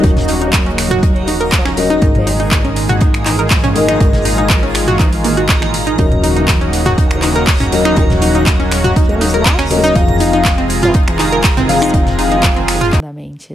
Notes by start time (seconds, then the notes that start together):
Already playing: C#3 F#3 A#3 D#4 F#4 A#5
0.03 D#1 F#3 C#4 D#4 A#4 D#5, kick, closed hi-hat
0.17 snare, closed hi-hat, mid tom
0.28 D#4, closed hi-hat, open hi-hat
0.41 D#4, closed hi-hat, high conga
0.53 kick, snare, clap, closed hi-hat
0.66 C#4, closed hi-hat
0.78 finger snap, snare, closed hi-hat, open hi-hat
0.91 F#4, closed hi-hat, mid tom
1.03 D#4, kick, closed hi-hat
1.16 closed hi-hat
1.27 D#4, closed hi-hat, open hi-hat, high conga
1.41 A#4, closed hi-hat
1.52 kick, snare, clap, closed hi-hat
1.65 C#4, finger snap, snare, closed hi-hat
1.77 F#3 C#4 A#4 D#5, closed hi-hat, open hi-hat
1.90 D#4, closed hi-hat, high conga
2.02 G#1 G#2 A#2 D#3 G#3 D#4 G#4 A#4 D#5, kick, closed hi-hat
2.15 closed hi-hat, mid tom
2.27 D#4, closed hi-hat, open hi-hat
2.40 D#4, closed hi-hat, high conga
2.51 kick, snare, clap, closed hi-hat
2.65 C#4, closed hi-hat
2.76 closed hi-hat, open hi-hat
2.89 F#4, closed hi-hat, mid tom
3.01 D#4, kick, closed hi-hat
3.14 finger snap, closed hi-hat
3.26 D#4, clap, closed hi-hat, open hi-hat, high conga
3.39 A#4, closed hi-hat
3.50 kick, snare, clap, closed hi-hat, open hi-hat
3.64 C#4, closed hi-hat, mid tom
3.76 G#2 G#3 D#4 A#4 D#5, closed hi-hat, open hi-hat
3.88 D#4, finger snap, closed hi-hat, high conga
4.00 G#1 G#2 G#3 D#4 F4 A#4 D#5, kick, closed hi-hat
4.13 snare, closed hi-hat, mid tom
4.25 D#4, closed hi-hat, open hi-hat
4.38 D#4, closed hi-hat, high conga
4.50 kick, snare, clap, closed hi-hat
4.63 C#4, closed hi-hat
4.75 finger snap, snare, closed hi-hat, open hi-hat
4.88 F#4, closed hi-hat, mid tom
4.99 D#4, kick, clap, closed hi-hat
5.13 open hi-hat
5.24 A#3, closed hi-hat, open hi-hat, high conga
5.37 F#4, closed hi-hat
5.49 kick, snare, clap, closed hi-hat
5.62 D#4, finger snap, snare, closed hi-hat
5.74 closed hi-hat, open hi-hat
5.87 D#4, closed hi-hat, high conga
5.98 D#1 C#3 F#3 A#3 C#4 D#4 F#4 A#4 D#5, kick, closed hi-hat
6.12 closed hi-hat, mid tom
6.24 D#4, closed hi-hat, open hi-hat
6.36 D#4, closed hi-hat, high conga
6.48 kick, snare, clap, closed hi-hat
6.61 C#4, closed hi-hat
6.73 closed hi-hat, open hi-hat
6.85 F#4, closed hi-hat, mid tom
6.98 D#4, kick, closed hi-hat
7.11 finger snap, closed hi-hat
7.22 D#4, clap, closed hi-hat, open hi-hat, high conga
7.36 A#4, closed hi-hat
7.47 kick, snare, clap, closed hi-hat, open hi-hat
7.60 C#4, closed hi-hat, mid tom
7.72 F#3 C#4 A#4 D#5, closed hi-hat, open hi-hat
7.85 D#4, finger snap, closed hi-hat, high conga
7.96 D#1 F#3 C#4 D#4 A#4 D#5, kick, closed hi-hat
8.10 snare, closed hi-hat, mid tom
8.21 D#4, closed hi-hat, open hi-hat
8.35 D#4, closed hi-hat, high conga
8.46 kick, snare, clap, closed hi-hat
8.60 C#4, closed hi-hat
8.72 finger snap, snare, closed hi-hat, open hi-hat
8.84 F#4, closed hi-hat, mid tom
8.96 D#4, kick, closed hi-hat
9.09 closed hi-hat
9.21 D#4, closed hi-hat, open hi-hat, high conga
9.34 A#4, closed hi-hat
9.46 kick, snare, clap, closed hi-hat
9.58 C#4, finger snap, snare, closed hi-hat
9.70 F#3 C#4 A#4 D#5, closed hi-hat, open hi-hat
9.84 D#4, closed hi-hat, high conga
9.95 F1 C3 F3 G#3 C4 D#4 F4 G#4 F5, kick, closed hi-hat
10.08 closed hi-hat, mid tom
10.20 D#4, closed hi-hat, open hi-hat
10.33 D#4, closed hi-hat, high conga
10.45 kick, snare, clap, closed hi-hat
10.58 C4, closed hi-hat
10.70 closed hi-hat, open hi-hat
10.82 F4, closed hi-hat, mid tom
10.94 D#4, kick, closed hi-hat
11.08 finger snap, closed hi-hat
11.19 D#4, clap, closed hi-hat, open hi-hat, high conga
11.32 A#4, closed hi-hat
11.44 kick, snare, clap, closed hi-hat, open hi-hat
11.57 C4, closed hi-hat, mid tom
11.69 F3 C4 G#4 F5, closed hi-hat, open hi-hat
11.82 D#4, finger snap, high conga
11.94 F1 F3 C4 D#4 G#4 F5, kick, closed hi-hat
12.07 snare, closed hi-hat, mid tom
12.19 D#4, closed hi-hat, open hi-hat
12.31 D#4, closed hi-hat, high conga
12.43 kick, snare, clap, closed hi-hat
12.56 C4, closed hi-hat
12.68 finger snap, snare, closed hi-hat, open hi-hat
12.81 F4, closed hi-hat, mid tom
12.93 D#4, kick, clap, closed hi-hat